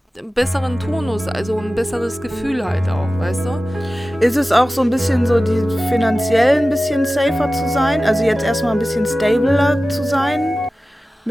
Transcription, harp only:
0.40 F#2
0.81 A3
1.19 E4
1.57 G#4
1.95 E4
2.30 A3
2.66 F#2
3.02 B3
3.38 E4
3.74 G#4
4.13 E4
4.56 B3
4.98 F#2
5.38 C#4
5.77 F#4
6.15 A4
6.53 F#4
6.91 C#4
7.27 E2
7.63 C#4
7.99 G#4
8.36 B4
8.72 G#4
9.10 C#4
9.47 G2
9.83 B3
10.19 G4
10.56 C#5

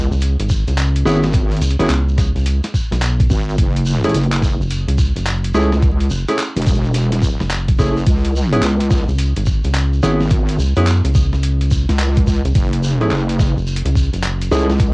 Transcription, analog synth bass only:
0.11 C#2
0.40 G#1
0.68 C#2
1.61 C#2
1.89 C#2
2.35 C#2
2.92 B1
4.60 F#1
4.88 C#2
5.16 F#1
6.10 F#1
7.40 F#1
9.08 C#2
9.37 G#1
9.64 C#2
10.58 C#2
10.77 F#2
11.04 C#2
12.45 C#2
13.57 F#1
13.85 C#2
14.13 F#1

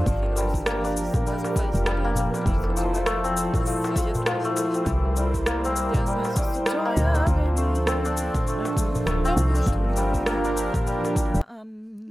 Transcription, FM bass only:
0.06 G1
1.74 F1
2.46 F1
4.86 C2
6.97 D2
7.27 D2
9.06 D1
9.37 C2
9.67 G1
11.34 F1

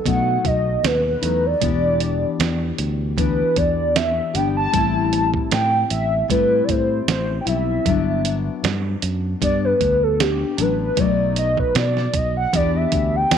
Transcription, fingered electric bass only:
0.06 B2
0.45 B1
0.83 D#2
1.22 E2
1.62 E1
2.39 E2
2.79 D2
3.57 E2
4.35 G1
4.74 A1
5.52 A2
5.91 A1
6.30 A2
6.69 A2
7.08 A1
7.46 B1
7.86 G1
8.64 G2
9.03 F#2
9.42 G2
9.81 D2
10.58 A1
10.97 B1
11.75 B2
12.14 B1
12.53 E2
12.92 D2
13.31 E2

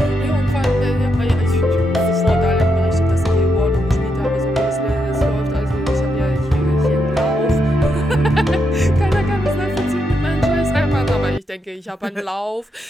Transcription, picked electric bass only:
0.00 G1
0.32 G1
0.64 G1
0.97 G1
1.29 F1
2.27 F1
2.60 F1
2.92 F1
3.25 F1
3.58 B1
3.91 C2
4.89 C2
5.21 C2
5.54 C2
5.87 C2
6.20 C2
6.52 D2
7.49 D2
7.82 D2
8.15 D2
8.48 D2
8.80 F1
9.12 G1
10.10 G1
10.43 G1
10.76 G1
11.08 G1

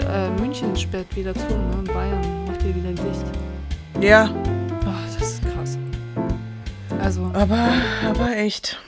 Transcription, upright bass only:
0.01 F#2
0.38 A2
0.75 F2
0.99 muted upright bass stroke
1.12 A#1
1.49 A1
1.86 C2
2.23 D2
2.60 D#2
2.97 C2
3.34 C#2
3.71 D#2
4.08 F2
4.45 G2
4.82 A2
5.19 A#2
5.55 C3
5.93 A#2
6.29 A2
6.66 G2
7.04 F2
7.40 E2
7.77 A1
8.15 C2

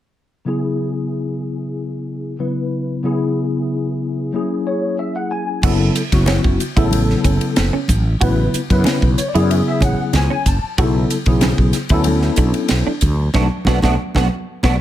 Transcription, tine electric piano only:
0.45 C#3 F#3 B3 E4 G#4
2.39 C#3 F#3 B3 E4 B4
3.03 C#3 F#3 B3 E4 G#4
4.33 F#3 A#3 C#4 E4 G#4
4.67 C#5
4.99 E5
5.16 F#5
5.31 G#5
5.63 C#3 F#3 B3 E4 A4
6.12 C#3 F#3 B3 E4 F#4
6.76 C#3 F#3 B3 E4 A4
8.21 C#3 F#3 B3 E4 B4
8.70 C#3 F#3 B3 E4 B4
9.18 C#5
9.28 D5
9.34 C#3 F#3 B3 E4 G#4
9.51 E5
9.68 E5
9.84 F#5
10.16 G#5
10.33 G#5
10.48 A5
10.78 C#3 F#3 B3 E4 A4
11.26 C#3 F#3 B3 E4 G#4
11.91 F#3 B3 C#4 E4 A4
13.35 A3 B3 D4
13.66 A3 B3 D4
13.83 A3 B3 D4
14.15 A3 B3 D4
14.63 A3 B3 D4

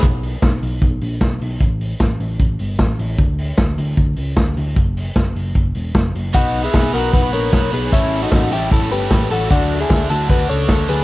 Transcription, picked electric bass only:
0.03 B1
0.42 B1
0.62 B1
0.82 B1
1.02 A#1
1.21 B1
1.41 B1
1.60 A1
2.00 A1
2.20 A1
2.39 A1
2.60 G1
2.79 A1
2.99 A1
3.18 D2
3.58 D2
3.78 D2
3.97 D2
4.17 C#2
4.37 D2
4.57 D2
4.76 F#1
5.16 F#1
5.35 F#1
5.55 F#1
5.75 E1
5.95 F#1
6.15 F#1
6.34 B1
6.74 B1
6.94 B1
7.13 B1
7.33 A#1
7.53 B1
7.73 B1
7.92 A1
8.32 A1
8.51 A1
8.71 A1
8.90 G1
9.11 A1
9.30 A1
9.51 D2
9.90 D2
10.10 D2
10.29 D2
10.50 C#2
10.69 D2
10.89 D2

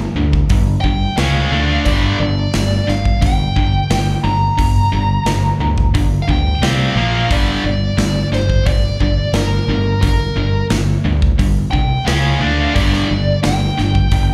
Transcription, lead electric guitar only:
0.81 G5
1.17 F5
1.85 D5
2.20 D5
2.89 F5
3.23 G5
4.24 A#5
6.22 F5
6.30 G5
6.64 F5
7.32 D5
7.66 D5
8.34 C5
8.66 D5
9.34 A#4
10.01 A#4
11.71 G5
12.06 F5
12.75 D5
13.43 G5

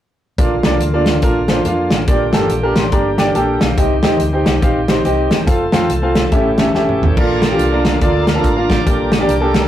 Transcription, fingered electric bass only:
0.38 A#1
0.64 C2
0.81 D2
1.23 A#1
1.66 F2
1.91 A1
2.08 A#1
2.34 G1
2.50 A#1
2.76 A1
2.92 G1
3.35 A#1
3.61 B1
3.78 C2
4.04 D#2
4.20 D2
4.46 C2
4.62 A#1
5.05 C2
5.31 E1
5.47 F1
5.73 F2
5.90 C2
6.32 A1
6.75 E1
7.00 A1
7.17 A#1
7.59 C2
8.02 D2
8.44 A1
8.87 A#1
9.29 C2

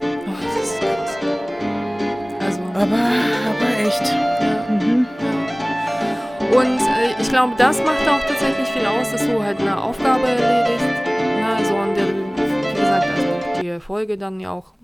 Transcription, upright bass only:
Already playing: A1
0.39 G1
1.59 G#1
2.79 D2
3.99 A1
5.18 A1
6.38 E1
7.58 A1
8.78 D2
9.57 A1
9.98 D2
11.17 A1
12.35 D2
13.54 A1

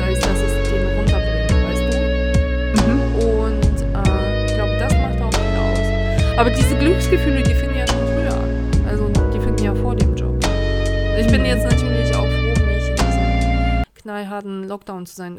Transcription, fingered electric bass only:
Already playing: B1
0.24 F#1
1.08 A1
1.50 B1
2.78 A#1
3.63 G1
4.06 G#1
4.91 B1
5.33 F#1
6.19 A1
6.61 B1
7.89 A#1
8.74 G1
9.16 G#1
10.01 B1
10.44 F#1
11.29 A1
11.72 B1
13.00 A#1

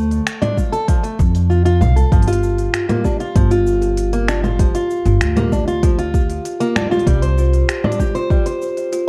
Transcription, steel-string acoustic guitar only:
Already playing: A3
0.42 D4
0.57 F4
0.72 A4
0.88 F3
1.03 A3
1.50 F4
1.65 F4
1.81 F5
1.96 A4
2.12 F3
2.27 F4
2.89 A#3
3.05 D4
3.20 F4
3.36 F3
3.51 F4
4.13 A#3
4.28 D4
4.44 F4
4.60 F3
4.75 F4
5.37 A#3
5.52 D4
5.68 F4
5.83 F3
5.99 F4
6.60 A#3
6.76 D4
6.91 F4
7.07 G3
7.22 C5
7.84 D4
7.99 G4
8.15 C5
8.30 G3
8.46 C5

